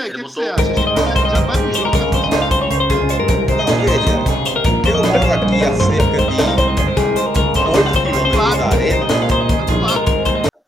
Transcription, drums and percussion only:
0.58 kick loud
0.58 closed hi-hat medium
0.77 kick medium
0.77 closed hi-hat medium
0.96 snare loud
0.96 closed hi-hat medium
1.16 kick medium
1.16 snare soft
1.16 closed hi-hat medium
1.35 kick loud
1.35 closed hi-hat medium
1.54 kick medium
1.54 closed hi-hat medium
1.74 closed hi-hat medium
1.93 kick loud
1.93 closed hi-hat medium
2.12 kick medium
2.12 closed hi-hat medium
2.31 snare loud
2.31 closed hi-hat medium
2.51 kick medium
2.51 closed hi-hat medium
2.71 closed hi-hat medium
2.90 kick medium
2.90 snare soft
2.90 closed hi-hat medium
3.09 closed hi-hat medium
3.28 kick loud
3.28 closed hi-hat medium
3.48 kick medium
3.48 closed hi-hat medium
3.67 snare loud
3.67 closed hi-hat medium
3.87 kick medium
3.87 closed hi-hat medium
4.07 kick loud
4.07 closed hi-hat medium
4.26 kick medium
4.26 snare soft
4.26 closed hi-hat medium
4.45 closed hi-hat medium
4.64 kick loud
4.64 closed hi-hat medium
4.84 kick medium
4.84 closed hi-hat medium
5.03 snare loud
5.03 closed hi-hat medium
5.22 kick medium
5.22 closed hi-hat medium
5.42 high tom medium
5.61 snare medium
5.81 floor tom medium
6.00 kick loud
6.00 closed hi-hat medium
6.19 kick medium
6.19 closed hi-hat soft
6.38 snare loud
6.38 closed hi-hat medium
6.58 kick medium
6.58 closed hi-hat medium
6.77 kick medium
6.77 closed hi-hat medium
6.97 kick medium
6.97 snare soft
6.97 closed hi-hat medium
7.16 closed hi-hat medium
7.34 kick loud
7.34 closed hi-hat medium
7.54 kick medium
7.54 snare soft
7.54 closed hi-hat medium
7.74 snare loud
7.74 closed hi-hat medium
7.93 kick medium
7.93 closed hi-hat medium
8.13 closed hi-hat medium
8.33 kick medium
8.33 closed hi-hat medium
8.52 closed hi-hat medium
8.71 kick loud
8.71 closed hi-hat medium
8.90 kick medium
8.90 closed hi-hat medium
9.09 snare loud
9.09 closed hi-hat medium
9.29 kick medium
9.29 closed hi-hat medium
9.49 kick medium
9.49 closed hi-hat medium
9.67 kick medium
9.67 snare soft
9.67 closed hi-hat medium
9.88 closed hi-hat medium
10.06 kick loud
10.06 closed hi-hat medium
10.25 kick medium
10.25 closed hi-hat medium
10.44 snare loud
10.44 closed hi-hat medium

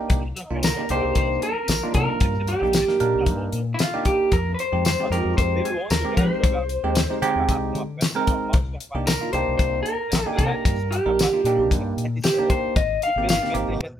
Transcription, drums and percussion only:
0.10 kick loud
0.10 closed hi-hat medium
0.36 closed hi-hat medium
0.63 snare loud
0.63 closed hi-hat medium
0.63 tambourine loud
0.89 closed hi-hat medium
1.15 kick medium
1.15 closed hi-hat medium
1.42 closed hi-hat medium
1.68 snare medium
1.68 closed hi-hat medium
1.68 tambourine medium
1.94 kick medium
1.94 closed hi-hat medium
2.20 kick loud
2.20 closed hi-hat medium
2.48 closed hi-hat medium
2.73 snare loud
2.73 closed hi-hat medium
2.73 tambourine loud
2.88 snare soft
3.00 closed hi-hat medium
3.26 kick medium
3.26 closed hi-hat medium
3.52 closed hi-hat medium
3.79 snare loud
3.79 closed hi-hat medium
3.79 tambourine loud
4.05 kick medium
4.05 closed hi-hat medium
4.32 kick loud
4.32 closed hi-hat medium
4.59 closed hi-hat medium
4.85 snare loud
4.85 closed hi-hat medium
4.85 tambourine loud
5.12 closed hi-hat medium
5.38 kick medium
5.38 closed hi-hat medium
5.65 closed hi-hat medium
5.90 snare loud
5.90 closed hi-hat medium
5.90 tambourine loud
6.17 kick medium
6.17 closed hi-hat medium
6.44 kick loud
6.44 closed hi-hat medium
6.69 closed hi-hat medium
6.95 snare loud
6.95 closed hi-hat medium
6.95 tambourine loud
7.22 closed hi-hat medium
7.49 kick medium
7.49 closed hi-hat medium
7.75 closed hi-hat medium
8.01 snare loud
8.01 closed hi-hat medium
8.01 tambourine medium
8.27 kick medium
8.27 closed hi-hat medium
8.53 kick loud
8.53 closed hi-hat medium
8.80 closed hi-hat medium
9.07 snare loud
9.07 closed hi-hat medium
9.07 tambourine loud
9.33 closed hi-hat medium
9.59 kick medium
9.59 closed hi-hat medium
9.86 closed hi-hat medium
10.12 snare medium
10.12 closed hi-hat medium
10.12 tambourine loud
10.39 kick medium
10.39 closed hi-hat medium
10.65 kick loud
10.65 closed hi-hat medium
10.92 closed hi-hat medium
11.19 snare loud
11.19 closed hi-hat medium
11.19 tambourine loud
11.45 closed hi-hat medium
11.71 kick medium
11.71 closed hi-hat medium
11.98 closed hi-hat medium
12.24 snare loud
12.24 closed hi-hat medium
12.24 tambourine loud
12.50 kick medium
12.50 closed hi-hat medium
12.76 kick loud
12.76 closed hi-hat medium
13.02 closed hi-hat medium
13.29 snare loud
13.29 closed hi-hat medium
13.29 tambourine loud
13.45 snare soft
13.55 closed hi-hat medium

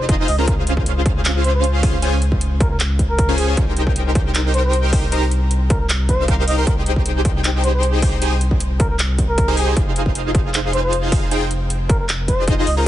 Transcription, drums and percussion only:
0.09 kick loud
0.09 closed hi-hat medium
0.28 open hi-hat medium
0.48 kick loud
0.48 closed hi-hat medium
0.67 closed hi-hat medium
0.77 kick medium
0.86 closed hi-hat medium
1.06 kick loud
1.06 closed hi-hat medium
1.25 clap loud
1.25 closed hi-hat medium
1.44 closed hi-hat medium
1.64 closed hi-hat medium
1.83 kick loud
1.83 open hi-hat medium
2.02 closed hi-hat medium
2.22 closed hi-hat medium
2.32 kick medium
2.41 closed hi-hat medium
2.60 kick loud
2.60 closed hi-hat medium
2.80 clap loud
2.80 closed hi-hat medium
2.99 kick medium
2.99 closed hi-hat medium
3.19 kick loud
3.19 closed hi-hat medium
3.38 open hi-hat medium
3.57 kick loud
3.57 closed hi-hat medium
3.77 closed hi-hat medium
3.87 kick medium
3.96 closed hi-hat medium
4.15 kick loud
4.15 closed hi-hat medium
4.35 clap loud
4.35 closed hi-hat medium
4.54 closed hi-hat medium
4.73 closed hi-hat medium
4.93 kick loud
4.93 open hi-hat medium
5.12 closed hi-hat medium
5.31 closed hi-hat medium
5.51 closed hi-hat medium
5.70 kick loud
5.70 closed hi-hat medium
5.89 clap loud
5.89 closed hi-hat medium
6.09 kick medium
6.09 closed hi-hat medium
6.28 kick loud
6.28 closed hi-hat medium
6.48 open hi-hat loud
6.67 kick loud
6.67 closed hi-hat medium
6.86 closed hi-hat medium
6.96 kick medium
7.06 closed hi-hat medium
7.25 kick loud
7.25 closed hi-hat medium
7.44 clap loud
7.44 closed hi-hat medium
7.64 closed hi-hat medium
7.83 closed hi-hat medium
8.02 kick loud
8.02 open hi-hat medium
8.22 closed hi-hat medium
8.41 closed hi-hat medium
8.51 kick medium
8.60 closed hi-hat medium
8.80 kick loud
8.80 closed hi-hat medium
8.99 clap loud
8.99 closed hi-hat medium
9.18 kick medium
9.18 closed hi-hat medium
9.38 kick loud
9.38 closed hi-hat medium
9.57 open hi-hat medium
9.77 kick loud
9.77 closed hi-hat medium
9.96 closed hi-hat medium
10.06 kick medium
10.15 closed hi-hat medium
10.35 kick loud
10.35 closed hi-hat medium
10.54 clap loud
10.54 closed hi-hat medium
10.73 closed hi-hat medium
10.93 closed hi-hat medium
11.12 kick loud
11.12 open hi-hat medium
11.31 closed hi-hat medium
11.51 closed hi-hat medium
11.70 closed hi-hat medium
11.89 kick loud
11.89 closed hi-hat medium
12.09 clap loud
12.09 closed hi-hat medium
12.28 kick medium
12.28 closed hi-hat medium
12.48 kick loud
12.48 closed hi-hat medium
12.67 open hi-hat medium

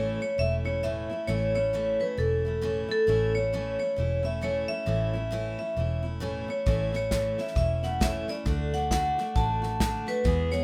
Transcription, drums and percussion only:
6.67 kick loud
6.67 snare soft
6.93 snare soft
7.11 kick medium
7.11 snare medium
7.11 hi-hat pedal medium
7.38 snare soft
7.48 snare soft
7.56 kick loud
7.56 snare soft
7.83 snare soft
8.01 kick medium
8.01 snare loud
8.01 hi-hat pedal medium
8.28 snare soft
8.46 kick medium
8.46 snare soft
8.73 snare soft
8.91 kick medium
8.91 snare loud
8.91 hi-hat pedal medium
9.18 snare soft
9.36 kick loud
9.36 snare soft
9.63 snare soft
9.80 kick medium
9.80 snare loud
9.80 hi-hat pedal medium
10.07 snare soft
10.25 kick loud
10.25 snare soft
10.52 snare soft

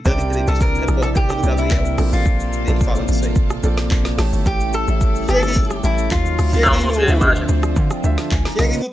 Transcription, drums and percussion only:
0.05 kick loud
0.05 shaker medium
0.20 shaker medium
0.33 shaker medium
0.47 shaker medium
0.61 kick loud
0.61 shaker medium
0.75 shaker medium
0.88 cross-stick medium
0.88 shaker loud
1.02 cross-stick loud
1.02 shaker medium
1.15 kick loud
1.15 shaker medium
1.30 cross-stick medium
1.30 shaker medium
1.43 shaker medium
1.58 shaker medium
1.71 kick medium
1.71 clap loud
1.71 shaker medium
1.85 shaker medium
1.98 cross-stick medium
1.98 open hi-hat medium
1.98 shaker medium
2.13 shaker medium
2.26 kick loud
2.26 shaker medium
2.40 shaker medium
2.53 shaker medium
2.68 shaker medium
2.81 kick loud
2.81 shaker medium
2.95 shaker medium
3.08 shaker medium
3.23 shaker medium
3.36 kick loud
3.36 shaker medium
3.50 cross-stick medium
3.50 shaker medium
3.63 shaker medium
3.78 snare medium
3.78 shaker medium
3.91 kick medium
3.91 clap loud
3.91 shaker medium
4.05 snare medium
4.05 shaker medium
4.19 cross-stick medium
4.19 snare medium
4.19 open hi-hat medium
4.19 shaker medium
4.33 shaker medium
4.46 kick loud
4.46 shaker medium
4.60 shaker medium
4.74 shaker medium
4.88 shaker medium
5.01 kick loud
5.01 shaker medium
5.15 shaker medium
5.28 cross-stick medium
5.28 shaker medium
5.43 cross-stick loud
5.43 shaker medium
5.56 kick loud
5.56 shaker medium
5.70 cross-stick medium
5.70 shaker medium
5.84 shaker medium
5.98 shaker medium
6.11 kick loud
6.11 clap loud
6.11 shaker medium
6.26 shaker medium
6.39 cross-stick medium
6.39 open hi-hat medium
6.39 shaker medium
6.53 shaker medium
6.66 kick loud
6.66 shaker medium
6.80 shaker medium
6.94 shaker medium
7.08 shaker medium
7.21 kick loud
7.21 shaker medium
7.36 shaker medium
7.49 shaker medium
7.63 cross-stick loud
7.63 shaker medium
7.76 kick loud
7.76 shaker medium
7.91 cross-stick medium
7.91 shaker medium
8.04 shaker medium
8.18 snare medium
8.18 shaker medium
8.31 kick medium
8.31 clap loud
8.31 shaker medium
8.45 snare medium
8.45 shaker medium
8.59 cross-stick medium
8.59 snare medium
8.59 open hi-hat medium
8.59 shaker medium
8.73 shaker medium

